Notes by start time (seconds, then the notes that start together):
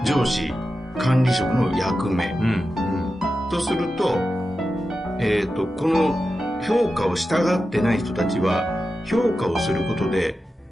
0.05 F#3 C4 D#4 C5 F#5
0.49 A1
0.95 F#3 C4 D#4 D#5
1.27 C#5 F#5
1.40 A1 C#3
1.73 A5
1.86 F#3 G3 A3 B3 C#4 B5
2.19 G5
2.31 E1
2.76 F#3 G3 A3 B3 C#4 A5
3.21 C#2 E5 B5
3.67 E3 B3 C#4 G5
3.98 F#5
4.13 F#2 A#3 A#4 F#5
4.58 E3 F#3 A#3 D4 E5
4.90 D5 F#5
5.04 B1
5.48 A3 B3 D4
5.93 F#1 F#2 D5 A5
6.38 A3 B3 D4 F#5
6.70 D5 G#5
6.85 E2
7.30 F#3 G#3 C#4 D4 E4
7.75 B1 B2
8.19 F#3 G#3 C#4 D4 E4 E5
8.50 C#5 F#5
8.67 A1
9.11 G3 A3 B3 C#4 F#4
9.55 E1 C#5 G5
10.00 G3 A3 B3 C#4 F#4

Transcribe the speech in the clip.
上司、管理職の役目。うんうん。とすると、えっ、と、この評価を従ってない人たちは、評価をすることで